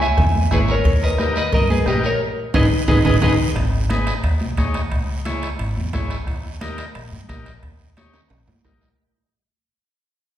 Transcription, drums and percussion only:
0.01 short guiro
0.17 bombo low, bombo rim, cowbell, low conga, long guiro
0.35 high conga
0.51 bombo low, bombo rim, high conga, low conga, short guiro
0.68 short guiro
0.84 bombo low, cowbell, long guiro
1.18 bombo rim, high conga, short guiro
1.36 short guiro
1.52 bombo low, cowbell, low conga, long guiro
1.70 high conga
1.86 bombo rim, high conga, short guiro
2.04 short guiro
2.54 bombo low, low conga, high timbale, long guiro
2.88 bombo low, low conga, high timbale, long guiro
3.05 bombo low, low conga, high timbale, long guiro
3.22 bombo low, low conga, high timbale, long guiro
3.56 bombo low, bombo rim, high timbale, long guiro
3.73 high conga
3.89 bombo rim, high conga, high timbale, short guiro
4.07 bombo rim, high timbale, short guiro
4.23 bombo rim, high conga, high timbale, long guiro
4.41 high conga
4.57 bombo low, bombo rim, high conga, high timbale, short guiro
4.74 bombo rim, high timbale, short guiro
4.92 bombo low, bombo rim, high timbale, long guiro
5.09 high conga
5.25 bombo rim, high conga, high timbale, short guiro
5.42 bombo rim, high timbale, short guiro
5.59 bombo rim, high conga, high timbale, long guiro
5.77 high conga
5.93 bombo low, bombo rim, high conga, high timbale, low timbale, short guiro
6.10 bombo rim, high timbale, short guiro
6.27 bombo low, bombo rim, high timbale, long guiro
6.45 high conga
6.61 bombo rim, high conga, high timbale, short guiro
6.78 bombo rim, high timbale, short guiro
6.95 bombo rim, high conga, high timbale, long guiro
7.13 high conga
7.29 bombo low, bombo rim, high conga, high timbale, short guiro
7.46 bombo rim, high timbale, short guiro
7.63 bombo low, bombo rim, high timbale, long guiro
7.80 high conga
7.97 bombo rim, high conga, high timbale, short guiro
8.13 bombo rim, high timbale, short guiro
8.30 bombo rim, high timbale, long guiro
8.48 high conga, low timbale
8.65 bombo low, bombo rim, high conga, low timbale, short guiro
8.81 bombo rim, low timbale, short guiro

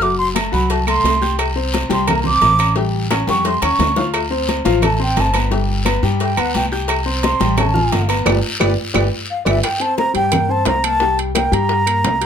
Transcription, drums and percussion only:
0.01 cowbell, high conga, long guiro
0.20 high conga
0.36 cowbell, high conga, low agogo, short guiro, claves
0.53 high conga, short guiro
0.70 cowbell, high conga, low agogo, long guiro
0.87 cowbell, high conga, low agogo, claves
1.04 cowbell, high conga, low timbale, low agogo, short guiro
1.22 high conga, short guiro
1.39 cowbell, high conga, low agogo, long guiro, claves
1.56 high conga
1.73 cowbell, high conga, low agogo, short guiro
1.90 cowbell, high conga, low agogo, short guiro
2.07 cowbell, high conga, low conga, low agogo, long guiro, claves
2.25 high conga, low conga
2.42 cowbell, high conga, low timbale, low agogo, short guiro
2.59 cowbell, low agogo, short guiro, claves
2.76 cowbell, high conga, long guiro
2.95 high conga
3.11 cowbell, high bongo, high conga, low agogo, short guiro, claves
3.28 high bongo, high conga, short guiro
3.45 cowbell, low bongo, high conga, low agogo, long guiro
3.62 cowbell, low bongo, high conga, low agogo, claves
3.79 cowbell, low bongo, high conga, low timbale, low agogo, short guiro
3.96 low bongo, short guiro
4.14 cowbell, high conga, low agogo, long guiro, claves
4.31 high conga
4.48 cowbell, high conga, low agogo, short guiro
4.65 cowbell, high conga, low agogo, short guiro
4.82 cowbell, high conga, low conga, low agogo, long guiro, claves
5.00 high conga
5.16 cowbell, high conga, low timbale, low agogo, short guiro
5.34 cowbell, high conga, low agogo, short guiro, claves
5.52 cowbell, high conga, long guiro
5.69 high conga
5.85 cowbell, high conga, low agogo, short guiro, claves
6.03 high conga, short guiro
6.20 cowbell, high conga, low agogo, long guiro
6.37 cowbell, high conga, low agogo, claves
6.55 cowbell, high conga, low agogo, short guiro
6.72 short guiro
6.88 cowbell, high conga, low agogo, long guiro, claves
7.07 high conga
7.22 cowbell, high conga, low agogo, short guiro
7.40 cowbell, high conga, low agogo, short guiro
7.57 cowbell, high conga, low conga, low agogo, long guiro, claves
7.76 high conga, low conga
7.91 cowbell, high conga, low timbale, low agogo, short guiro
8.09 cowbell, low agogo, short guiro, claves
8.26 cowbell, high conga, high timbale, long guiro, claves
8.61 cowbell, high conga, high timbale, claves
8.94 cowbell, high conga, high timbale, claves
9.46 cowbell, high conga, high timbale, long guiro, claves
9.64 high bongo, high timbale, claves
9.81 high conga, high timbale
9.98 high bongo, high conga, low timbale
10.15 high conga, high timbale
10.32 high bongo, high conga, low conga, high timbale, claves
10.50 high conga
10.65 high bongo, low bongo, high conga, high timbale, low timbale
10.84 high timbale, claves
11.00 high bongo, high conga
11.18 high bongo, high conga, high timbale
11.35 high bongo, high conga, high timbale, low timbale, claves
11.52 high bongo, high conga, high timbale
11.69 high bongo, high conga
11.87 high conga, high timbale, claves
12.04 high bongo, low bongo, high conga, high timbale, low timbale
12.22 high bongo, high timbale

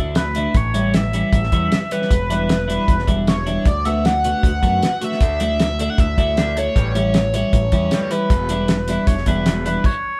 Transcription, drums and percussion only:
0.15 snare, closed hi-hat
0.35 closed hi-hat
0.55 kick, closed hi-hat
0.74 closed hi-hat
0.94 snare, closed hi-hat
1.13 closed hi-hat
1.33 kick, closed hi-hat
1.43 snare
1.52 kick, closed hi-hat
1.72 snare, closed hi-hat
1.91 closed hi-hat
2.02 snare
2.11 kick, closed hi-hat
2.30 closed hi-hat
2.49 snare, closed hi-hat
2.70 closed hi-hat
2.88 kick, closed hi-hat
2.99 snare
3.07 kick, closed hi-hat
3.27 snare, closed hi-hat
3.47 closed hi-hat
3.65 kick, closed hi-hat
3.85 closed hi-hat
4.05 snare, closed hi-hat
4.24 closed hi-hat
4.43 kick, closed hi-hat
4.63 kick, closed hi-hat
4.83 snare, closed hi-hat
5.02 closed hi-hat
5.12 snare
5.21 kick, closed hi-hat
5.40 closed hi-hat
5.60 snare, closed hi-hat
5.79 closed hi-hat
5.98 kick, closed hi-hat
6.18 kick, closed hi-hat
6.37 snare, closed hi-hat
6.57 closed hi-hat
6.76 kick, closed hi-hat
6.95 closed hi-hat
7.14 snare, closed hi-hat
7.34 closed hi-hat
7.53 kick, closed hi-hat
7.72 kick, closed hi-hat
7.91 snare, closed hi-hat
8.11 closed hi-hat
8.30 kick, closed hi-hat
8.49 closed hi-hat
8.68 snare, closed hi-hat
8.88 closed hi-hat
9.07 kick, closed hi-hat
9.18 snare
9.26 kick, closed hi-hat
9.46 snare, closed hi-hat
9.66 closed hi-hat
9.84 kick, crash

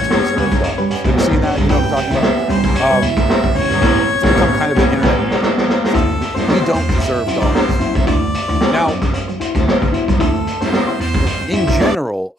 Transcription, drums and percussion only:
0.11 snare
0.26 closed hi-hat
0.38 closed hi-hat
0.51 kick, snare, closed hi-hat
0.64 closed hi-hat
0.78 closed hi-hat
0.90 closed hi-hat
1.05 kick, snare, closed hi-hat
1.18 snare
1.31 kick, snare, closed hi-hat
1.43 open hi-hat
1.58 kick, snare, closed hi-hat
1.69 kick, closed hi-hat
1.83 closed hi-hat
1.96 closed hi-hat
2.10 snare, closed hi-hat
2.23 snare
2.38 closed hi-hat
2.50 closed hi-hat
2.63 kick, snare, closed hi-hat
2.76 closed hi-hat
2.90 closed hi-hat
3.02 closed hi-hat
3.17 kick, snare, closed hi-hat
3.30 snare
3.43 kick, closed hi-hat
3.56 open hi-hat
3.71 snare, closed hi-hat
3.82 kick, snare, crash
4.23 kick, snare
4.35 kick, snare
4.77 kick, snare
5.03 kick, snare, crash
5.31 snare
5.43 snare
5.58 snare
5.69 snare
5.84 snare
5.95 kick, closed hi-hat
6.08 closed hi-hat
6.21 closed hi-hat
6.36 snare, closed hi-hat
6.48 snare
6.64 closed hi-hat
6.76 closed hi-hat
6.89 kick, snare, closed hi-hat
7.01 closed hi-hat
7.15 closed hi-hat
7.28 closed hi-hat
7.42 kick, snare, closed hi-hat
7.55 snare
7.69 kick, closed hi-hat
7.81 closed hi-hat
7.95 kick, snare, closed hi-hat
8.07 kick, closed hi-hat
8.34 closed hi-hat
8.49 closed hi-hat
8.61 snare
8.76 closed hi-hat
8.88 closed hi-hat
9.01 kick, snare, closed hi-hat
9.14 closed hi-hat
9.28 closed hi-hat
9.41 closed hi-hat
9.55 kick, snare, closed hi-hat
9.68 snare
9.82 kick, snare, closed hi-hat
9.94 closed hi-hat
10.08 kick, snare, closed hi-hat
10.20 kick, closed hi-hat
10.34 closed hi-hat
10.47 closed hi-hat
10.61 snare, closed hi-hat
10.73 snare
10.89 closed hi-hat
11.00 closed hi-hat
11.14 kick, snare, closed hi-hat
11.26 closed hi-hat
11.41 closed hi-hat
11.53 closed hi-hat
11.67 kick, snare, closed hi-hat
11.80 snare

